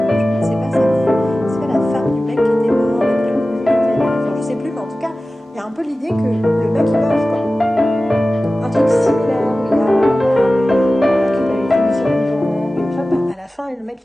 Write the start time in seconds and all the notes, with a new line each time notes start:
Already playing: A2 E3 G3 C4 E4 A#4 C5 D5 E5
0.09 A2 D5
0.42 E3
0.73 G3 C4 E4 C5
1.07 G3 C4 E4 A4
1.41 G3
1.73 G3 C4 E4
2.05 D3
2.37 A3 A#4
2.68 A3 C4 F4 C5
3.01 A3 C4 F4 D5
3.35 C4
3.66 A3 C4 F4 E5
3.96 D3 A3 C4
4.00 F4 D5 A5
4.04 C6 F6
6.10 A2
6.43 E3 A#4
6.77 A3 D4 E4 C5
6.94 E5
7.10 A3 D4 E4 D5
7.44 A3
7.60 F5
7.77 A3 D4 E4 E5
8.10 A2 D5
8.44 E3
8.75 A3 D4 E4 C5
8.90 A#4
9.06 A3 D4 E4 A4
9.40 A3
9.71 A3 D4 E4
9.87 G4
10.03 C3 A4
10.20 C5
10.36 G3 A#4
10.69 G3 C4 E4 C5
11.02 G3 C4 E4 D5
11.37 C4
11.71 G3 C4 E4 E5
12.05 D3 D5
12.41 F3
12.76 F3 C4 F4
13.12 F3 C4 F4